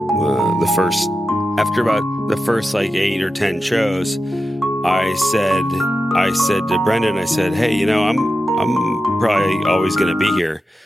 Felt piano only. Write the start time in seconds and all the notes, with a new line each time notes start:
Already playing: F#2 C#3 A3 C#4 F#4
0.13 G#2
0.42 F3
0.72 G#3
1.01 F4
1.30 G#2
1.60 D#3
1.89 C#3
2.18 G#3
2.49 C#4
2.78 F4
3.10 C#4
3.41 G#4
3.72 C#3
4.01 G#3
4.32 F4
4.63 G#4
4.92 C#5
5.21 G#4
5.51 C#3
5.82 A#3
6.11 A#4
6.42 C#5
6.71 F#5
7.01 C#5
7.31 D#3
7.60 A#3
7.89 D#4
8.19 F#4
8.49 A#4
8.78 F#4
9.07 G#2
9.38 D#3
9.68 G#3
9.98 C4
10.28 D#4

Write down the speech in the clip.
uh, the first after about the first like eight or ten shows. I said I said to Brendan, I said, hey, you know, I'm I'm probably always going to be here.